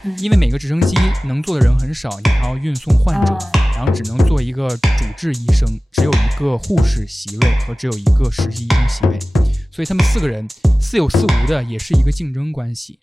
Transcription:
0.18 cabasa medium
0.32 kick loud
0.32 cabasa soft
0.50 cabasa soft
0.81 frame drum medium
0.81 cabasa medium
0.96 finger snap medium
0.96 kick medium
0.96 cabasa medium
1.14 cabasa soft
1.47 cabasa medium
1.61 kick loud
1.61 cabasa medium
1.79 cabasa soft
2.11 cabasa medium
2.25 finger snap medium
2.25 kick loud
2.25 cabasa medium
2.43 cabasa soft
2.75 cabasa medium
2.90 kick loud
2.90 cabasa medium
3.08 cabasa soft
3.22 frame drum medium
3.40 cabasa medium
3.54 finger snap medium
3.54 kick loud
3.54 cabasa medium
3.73 cabasa soft
3.87 frame drum medium
4.05 cabasa medium
4.19 kick loud
4.19 frame drum medium
4.19 cabasa medium
4.37 cabasa soft
4.70 cabasa medium
4.84 finger snap medium
4.84 kick loud
4.84 cabasa medium
5.02 cabasa soft
5.34 cabasa medium
5.49 kick loud
5.49 cabasa medium
5.66 cabasa soft
5.98 frame drum loud
5.98 cabasa medium
6.13 finger snap loud
6.13 kick loud
6.13 cabasa soft
6.31 cabasa soft
6.63 cabasa medium
6.78 kick loud
6.78 frame drum medium
6.78 cabasa medium
6.96 cabasa soft
7.28 cabasa medium
7.42 finger snap medium
7.42 kick loud
7.42 cabasa medium
7.60 cabasa soft
7.92 cabasa medium
8.06 kick loud
8.06 cabasa medium
8.24 cabasa soft
8.38 frame drum medium
8.56 cabasa medium
8.71 finger snap medium
8.71 kick loud
8.71 cabasa medium
8.89 cabasa soft
9.03 frame drum loud
9.21 cabasa medium
9.35 kick loud
9.35 frame drum medium
9.35 cabasa soft
9.53 cabasa soft
9.85 cabasa medium
10.00 finger snap medium
10.00 kick loud
10.00 cabasa medium
10.18 cabasa soft
10.50 cabasa medium
10.64 kick loud
10.64 cabasa medium
10.82 cabasa soft
11.14 frame drum medium
11.14 cabasa medium
11.29 finger snap medium
11.29 kick loud
11.29 cabasa medium
11.47 cabasa soft
11.79 cabasa medium
11.94 kick medium
11.94 cabasa medium
12.12 cabasa soft

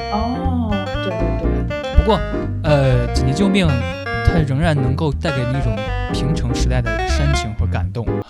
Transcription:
0.00 0.19 C2 medium
0.00 0.37 A#3 medium
0.20 0.44 E2 medium
0.34 0.43 F3 medium
0.34 0.44 C4 medium
0.34 0.44 D4 medium
0.34 0.44 G4 medium
0.34 0.44 C5 medium
0.44 0.69 F2 medium
0.69 0.93 G2 medium
0.69 0.84 D4 medium
0.86 0.97 C4 medium
0.94 1.18 A2 medium
0.94 1.09 D4 medium
1.10 1.42 A3 medium
1.18 1.42 A1 medium
1.18 1.32 G3 medium
1.18 1.32 A3 medium
1.18 1.32 C4 medium
1.18 1.32 D4 medium
1.18 1.32 F4 medium
1.43 1.67 A#1 medium
1.43 1.57 G#3 medium
1.43 1.57 A#3 medium
1.43 1.57 C4 medium
1.43 1.57 D4 medium
1.43 1.58 F4 medium
1.68 1.92 D2 medium
1.68 1.83 D4 medium
1.83 1.96 C4 medium
1.93 2.17 C2 medium
1.93 2.08 D4 medium
2.09 2.40 G#3 medium
2.18 2.41 G#1 medium
2.32 2.41 G3 medium
2.32 2.41 A#3 medium
2.32 2.41 D4 medium
2.32 2.42 D#4 medium
2.32 2.42 F4 medium
2.42 2.66 G1 medium
2.66 2.90 C2 loud
2.66 2.81 D4 medium
2.83 2.95 C4 medium
2.91 3.14 A#1 medium
2.91 3.07 D4 medium
3.07 3.39 A#3 medium
3.15 3.25 D2 medium
3.15 3.38 G3 medium
3.15 3.38 A#3 medium
3.15 3.40 D4 medium
3.15 3.41 D#4 medium
3.15 3.40 F4 medium
3.23 3.31 A#1 medium
3.31 3.39 G1 medium
3.39 3.63 D#2 medium
3.39 3.53 G3 medium
3.39 3.53 A#3 medium
3.39 3.54 C4 medium
3.39 3.54 C#4 medium
3.39 3.54 F4 medium
3.64 3.88 F2 medium
3.69 3.83 C#4 medium
3.81 3.94 C4 medium
3.89 4.12 G2 medium
3.93 4.06 C#4 medium
4.06 4.37 A#3 medium
4.13 4.37 A2 medium
4.28 4.37 G#3 medium
4.28 4.37 A#3 medium
4.28 4.38 C4 medium
4.28 4.38 D#4 medium
4.28 4.38 G4 medium
4.38 4.62 G#2 medium
4.63 4.86 G2 medium
4.76 4.86 G#3 medium
4.76 4.86 A#3 medium
4.76 4.86 C4 medium
4.76 4.87 D#4 medium
4.76 4.87 G4 medium
4.87 5.11 F2 medium
5.12 5.35 D#2 medium
5.28 5.41 C#4 loud
5.36 5.60 D2 medium
5.36 5.53 D4 medium
5.54 5.65 F3 medium
5.61 5.75 A1 medium
5.61 5.77 A3 medium
5.77 5.90 C4 medium
5.86 6.10 G1 medium
5.86 6.12 B3 medium
6.09 6.34 G#1 medium
6.09 6.34 F3 medium
6.09 6.34 G#3 medium
6.09 6.35 B3 medium
6.09 6.35 D4 medium
6.09 6.35 G4 medium
6.35 6.59 C2 medium
6.48 6.58 D#3 medium
6.48 6.59 A#3 medium
6.48 6.59 C4 medium
6.48 6.59 D4 medium
6.48 6.59 G4 medium
6.59 6.83 A#1 medium
6.85 7.08 A1 medium
6.85 6.98 E4 medium
6.99 7.11 F#4 loud
7.08 7.33 C#2 medium
7.08 7.18 E4 medium
7.17 7.28 D#4 medium
7.26 7.33 E4 medium
7.33 7.57 D2 medium
7.33 7.42 F4 medium
7.59 7.82 F2 medium
7.83 8.06 G2 medium
8.07 8.22 G#2 medium
8.07 8.20 G3 medium
8.07 8.20 B3 medium
8.07 8.21 D4 medium
8.07 8.21 F4 medium
8.07 8.21 G#4 medium

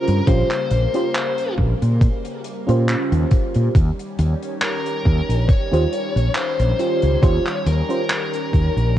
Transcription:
0.00 3.71 C#3 medium
0.00 3.71 G3 medium
0.00 3.71 A#3 medium
0.00 0.22 C#4 medium
0.00 0.23 F4 medium
0.00 0.23 G4 medium
0.00 0.28 A#4 medium
0.00 0.23 C5 medium
0.07 0.20 G2 medium
0.07 closed hi-hat medium
0.27 0.42 A#1 loud
0.27 0.48 C#4 medium
0.27 0.48 F4 medium
0.27 0.49 G4 medium
0.27 1.54 C5 loud
0.27 0.49 C5 medium
0.27 kick loud
0.27 closed hi-hat loud
0.51 clap soft
0.51 closed hi-hat medium
0.71 0.85 A#1 medium
0.71 closed hi-hat medium
0.94 1.05 C#4 medium
0.94 1.05 F4 medium
0.94 1.06 G4 medium
0.94 1.06 C5 medium
0.94 closed hi-hat medium
1.15 clap loud
1.15 closed hi-hat medium
1.38 closed hi-hat medium
1.58 1.72 A#1 loud
1.58 kick medium
1.82 2.07 A#2 medium
1.82 closed hi-hat medium
2.01 kick loud
2.01 closed hi-hat medium
2.25 closed hi-hat medium
2.44 closed hi-hat medium
2.67 2.94 A#2 medium
2.67 3.72 C#4 medium
2.67 3.72 F4 medium
2.67 3.73 G4 medium
2.67 3.73 C5 loud
2.67 closed hi-hat medium
2.88 clap loud
2.88 closed hi-hat medium
3.12 3.24 D#2 medium
3.12 closed hi-hat medium
3.31 kick loud
3.31 closed hi-hat medium
3.54 3.68 A#2 medium
3.54 closed hi-hat soft
3.75 3.90 D#2 loud
3.75 8.99 D#3 medium
3.75 8.99 G3 medium
3.75 8.99 C#4 medium
3.75 kick loud
3.75 closed hi-hat loud
3.99 closed hi-hat medium
4.19 4.33 D#2 medium
4.19 closed hi-hat medium
4.43 closed hi-hat medium
4.61 5.48 A#4 medium
4.61 clap loud
4.61 closed hi-hat medium
4.86 closed hi-hat medium
5.05 5.20 D#2 loud
5.05 kick medium
5.29 5.48 A#1 medium
5.29 closed hi-hat medium
5.49 6.32 C#5 loud
5.49 muted fretless electric bass stroke soft
5.49 kick loud
5.49 closed hi-hat medium
5.72 5.85 D#2 medium
5.72 5.83 C#4 medium
5.72 5.83 F4 medium
5.72 5.84 G4 medium
5.72 5.84 C5 loud
5.72 closed hi-hat medium
5.93 closed hi-hat medium
6.16 6.28 A#1 medium
6.16 closed hi-hat medium
6.35 7.23 C5 loud
6.35 clap loud
6.35 closed hi-hat medium
6.60 6.72 A#1 loud
6.60 closed hi-hat medium
6.79 7.18 C#4 medium
6.79 7.18 F4 medium
6.79 7.18 G4 medium
6.79 7.19 C5 medium
6.79 closed hi-hat medium
7.02 7.15 C#2 medium
7.02 closed hi-hat medium
7.22 7.37 D#2 loud
7.22 7.43 C#4 medium
7.22 7.44 F4 medium
7.22 7.44 G4 medium
7.22 7.44 C5 loud
7.22 7.67 C#5 loud
7.22 kick loud
7.22 closed hi-hat loud
7.46 clap soft
7.46 closed hi-hat medium
7.66 7.81 D#2 medium
7.66 8.99 A#4 medium
7.66 closed hi-hat medium
7.89 8.01 C#4 medium
7.89 8.01 F4 medium
7.89 8.01 G4 medium
7.89 8.01 C5 loud
7.89 closed hi-hat medium
8.10 clap loud
8.10 closed hi-hat loud
8.34 closed hi-hat medium
8.53 8.68 D#2 medium
8.53 kick medium
8.53 closed hi-hat medium
8.77 8.99 A#1 medium
8.77 closed hi-hat medium

